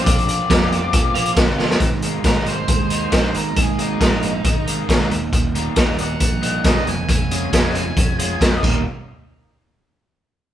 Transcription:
<<
  \new Staff \with { instrumentName = "Lead electric guitar" } { \time 4/4 \key aes \major \tempo 4 = 136 d''2. r4 | r4 bes'8 c''4. c''8 bes'8 | aes'8 ees'2 r4. | r4. ges''4. ees''8 aes''8 |
aes''4. aes''2 r8 | r1 | }
  \new Staff \with { instrumentName = "Tine electric piano" } { \time 4/4 \key aes \major d'2. r4 | r1 | r1 | r1 |
r1 | r1 | }
  \new Staff \with { instrumentName = "Clean electric guitar" } { \time 4/4 \key aes \major <f bes c' f'>8 r8 <f bes c' f'>8 r4 <f bes c' f'>8 r8 <f bes c' f'>8 | aes,8 aes8 ees'8 bes8 aes8 ees'8 aes8 bes8 | aes,8 aes8 ees'8 bes8 aes8 ees'8 aes8 ees,8 | ees,8 g8 ees'8 bes8 g8 ees'8 g8 des8 |
des8 des'8 aes'8 f'8 des'8 aes'8 des'8 <ees, bes, ees g bes ees'>8 | r1 | }
  \new Staff \with { instrumentName = "Overdriven electric guitar" } { \time 4/4 \key aes \major <bes, f bes c' f'>4 <f bes c' f'>4 <bes, f bes c' f'>8 <bes c' f'>8 <f bes c' f'>8 <bes c' f'>8 | r8 <ees aes bes ees'>8 <ees aes bes ees'>8 r4 <ees aes bes ees'>8 <ees aes bes ees'>8 r8 | r8 <ees aes bes ees'>8 <ees aes bes ees'>8 r4 <ees aes bes ees'>8 <ees aes bes ees'>8 r8 | r8 <ees g bes ees'>8 <ees g bes ees'>8 r4 <ees g bes ees'>8 <ees g bes ees'>8 r8 |
r8 <aes des' f' aes'>8 <aes des' f' aes'>8 r4 <aes des' f' aes'>8 <aes des' f' aes'>8 <ees, bes, ees g bes ees'>8 | r1 | }
  \new Staff \with { instrumentName = "Fingered electric bass" } { \clef bass \time 4/4 \key aes \major bes,,4 f,,4 bes,4 g,,4 | aes,,4 aes,,4 ees,4 bes,,8 aes,,8 | aes,,4 bes,,4 aes,,4 aes,,8 ees,,8~ | ees,,4 ees,,4 bes,,4 g,,8 f,,8 |
f,,4 f,,4 f,,4 f,,8 ees,,8 | r1 | }
  \new DrumStaff \with { instrumentName = "Drums" } \drummode { \time 4/4 <hh bd>16 hh16 hh8 <hh bd sn>8 hh8 <hh bd>8 hh16 hh16 <hh bd sn>8 sn16 sn16 | <hh bd>8 hh8 <hh bd sn>8 hh8 <hh bd>8 hh8 <hh bd sn>8 hh8 | <hh bd>8 hh8 <hh bd sn>8 hh8 <hh bd>8 hh8 <hh bd sn>8 hh8 | <hh bd>8 hh8 <hh bd sn>8 hh8 <hh bd>8 hh8 <hh bd sn>8 hh8 |
<hh bd>8 hh8 <hh bd sn>8 hh8 <hh bd>8 hh8 <hh bd sn>8 <cymc bd>8 | r4 r4 r4 r4 | }
>>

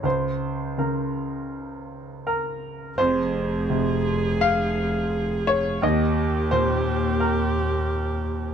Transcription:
<<
  \new Staff \with { instrumentName = "Grand piano" } { \time 4/4 \key f \minor \tempo 4 = 85 c''4 bes'2 bes'4 | c''2 f''4. des''8 | ees''4 c''4 bes'4 r4 | }
  \new Staff \with { instrumentName = "Grand piano" } { \clef bass \time 4/4 \key f \minor des,4 des2. | f,4 c2. | ees,4 bes,2. | }
  \new Staff \with { instrumentName = "Viola" } { \time 4/4 \key f \minor r1 | aes'1 | g'1 | }
  \new Staff \with { instrumentName = "Double bass" } { \clef bass \time 4/4 \key f \minor r1 | f,,1 | ees,1 | }
>>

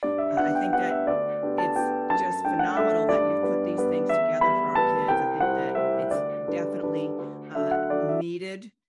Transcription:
\new Staff \with { instrumentName = "Grand piano" } { \time 3/4 \key g \major \tempo 4 = 175 << { d''8 e''8 fis''8 g''8 fis''8 e''8 | d''4. a''8 g''4 | a''4 g''8 fis''8 e''4 | d''2. |
e''4 b''4 a''4 | g''4 fis''4 e''4 | d''2.~ | d''4 e''8 fis''8 d''8 e''8 | } \\ { g,4 <b d' g'>4 <b d' g'>4 | d,4 <b d' g'>4 <b d' g'>4 | fis,4 <a d' a'>4 <a d' a'>4 | g,4 <g b b'>4 <g b b'>4 |
e,4 <g b b'>4 <g b b'>4 | c,4 <g e' c''>4 <g e' c''>4 | d,4 <g d' b'>4 <g d' b'>4 | d,4 <fis d' a'>4 <fis d' a'>4 | } >> }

